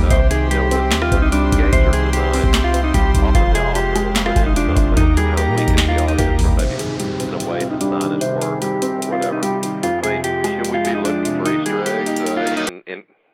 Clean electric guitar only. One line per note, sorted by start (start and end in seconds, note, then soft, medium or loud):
0.11 0.27 C5 medium
0.31 0.47 G#4 medium
0.51 0.99 G4 medium
1.02 1.18 F4 medium
1.22 1.30 D#4 medium
1.32 1.70 D4 medium
1.73 1.89 C5 loud
1.93 2.09 G#4 medium
2.13 2.61 G4 medium
2.64 2.80 F4 medium
2.84 2.92 D#4 medium
2.94 3.10 G4 medium
3.35 3.51 F4 medium
3.55 3.71 G#4 medium
3.76 4.23 G4 medium
4.26 4.42 F4 medium
4.46 4.54 D#4 medium
4.57 4.95 D4 medium
4.97 5.13 D#4 loud
5.17 5.33 G#4 medium
5.37 5.85 G4 medium
5.88 6.04 F4 medium
6.08 6.16 D#4 medium
6.18 6.35 G4 medium
6.59 6.75 C5 medium
6.79 6.95 G#4 medium
7.00 7.47 G4 medium
7.50 7.66 F4 medium
7.71 7.79 D#4 medium
7.81 8.19 D4 medium
8.21 8.37 C5 loud
8.42 8.58 G#4 medium
8.62 9.09 G4 medium
9.12 9.28 F4 medium
9.32 9.41 D#4 medium
9.43 9.59 G4 medium
9.83 9.99 F4 medium
10.03 10.19 G#4 medium
10.24 10.72 G4 medium
10.74 10.90 F4 medium
10.95 11.03 D#4 medium
11.05 11.43 D4 medium
11.46 11.62 D#4 loud
11.66 11.82 G#4 medium
11.86 12.34 G4 medium
12.37 12.53 F4 medium
12.57 12.65 D#4 medium